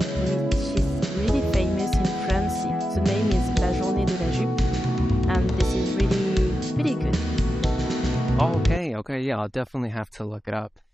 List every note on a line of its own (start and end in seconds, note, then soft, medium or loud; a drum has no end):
0.00 1.26 C#3 medium
0.00 1.24 G#3 medium
0.00 1.23 B3 medium
0.00 5.57 B3 medium
0.00 1.24 C#4 medium
0.00 1.24 E4 medium
0.00 1.26 E4 medium
0.00 1.24 G#4 medium
0.00 0.99 C#5 medium
0.00 snare loud
0.00 closed hi-hat medium
0.15 0.23 C#2 medium
0.26 0.46 C#3 medium
0.26 closed hi-hat medium
0.51 kick medium
0.51 closed hi-hat medium
0.77 0.96 C#2 medium
0.77 kick medium
0.77 closed hi-hat medium
1.02 snare loud
1.02 closed hi-hat medium
1.16 1.25 C#2 medium
1.27 1.38 E2 medium
1.27 5.56 E3 medium
1.27 3.55 G#3 medium
1.27 3.27 B3 medium
1.27 3.55 E4 medium
1.27 3.28 E4 medium
1.27 3.28 G#4 medium
1.27 1.80 D#5 loud
1.27 kick medium
1.27 closed hi-hat medium
1.42 1.50 D#2 medium
1.54 1.73 E2 loud
1.54 kick loud
1.54 closed hi-hat loud
1.79 2.28 F#5 loud
1.79 closed hi-hat medium
1.93 2.12 E3 loud
1.93 kick medium
2.05 snare loud
2.05 closed hi-hat medium
2.29 2.49 E2 medium
2.29 2.82 F#5 loud
2.29 kick medium
2.29 closed hi-hat medium
2.55 closed hi-hat medium
2.69 2.78 E3 medium
2.79 3.32 E5 loud
2.79 closed hi-hat medium
2.94 3.03 E2 medium
3.06 3.25 G#2 medium
3.06 snare loud
3.06 closed hi-hat medium
3.30 3.50 A#1 medium
3.30 5.05 F#5 medium
3.30 kick medium
3.30 closed hi-hat medium
3.56 3.76 B1 loud
3.56 5.58 A3 medium
3.56 5.56 B3 medium
3.56 5.56 D#4 medium
3.56 5.58 F#4 medium
3.56 5.56 F#4 medium
3.56 5.57 A4 medium
3.56 kick loud
3.56 closed hi-hat medium
3.82 closed hi-hat medium
3.96 4.05 B1 medium
4.07 snare loud
4.07 closed hi-hat medium
4.21 4.30 B1 loud
4.33 4.52 B2 medium
4.33 closed hi-hat medium
4.58 4.77 B1 loud
4.58 kick medium
4.58 snare medium
4.73 snare medium
4.84 muted fretless electric bass stroke soft
4.84 high tom medium
4.98 5.07 C#2 medium
4.98 high tom medium
5.09 5.28 B1 medium
5.09 mid tom medium
5.23 mid tom medium
5.35 5.45 A#1 medium
5.35 floor tom medium
5.49 floor tom medium
5.60 5.79 B1 loud
5.60 8.77 D#3 medium
5.60 8.77 A3 medium
5.60 7.59 B3 medium
5.60 8.77 B3 medium
5.60 7.60 D#4 medium
5.60 7.60 F#4 medium
5.60 8.77 F#4 medium
5.60 7.60 A4 medium
5.60 kick loud
5.60 crash medium
5.86 closed hi-hat medium
6.00 6.19 B2 loud
6.00 kick medium
6.11 snare loud
6.11 closed hi-hat medium
6.36 6.55 B1 medium
6.36 kick medium
6.36 closed hi-hat medium
6.62 muted fretless electric bass stroke medium
6.62 closed hi-hat medium
6.76 6.84 B2 medium
6.87 closed hi-hat medium
7.01 7.10 B1 medium
7.13 7.32 D#2 medium
7.13 snare loud
7.13 closed hi-hat medium
7.38 7.57 A#1 medium
7.38 kick medium
7.38 closed hi-hat medium
7.63 7.83 B1 loud
7.63 8.77 B3 medium
7.63 8.77 D#4 medium
7.63 8.77 F#4 medium
7.63 8.77 A4 medium
7.63 kick loud
7.63 snare medium
7.78 snare medium
7.89 snare medium
8.03 8.11 B1 medium
8.03 snare medium
8.14 high tom medium
8.28 8.37 B1 medium
8.28 high tom medium
8.40 8.59 B2 loud
8.40 high tom medium
8.54 mid tom medium
8.65 kick medium
8.65 mid tom medium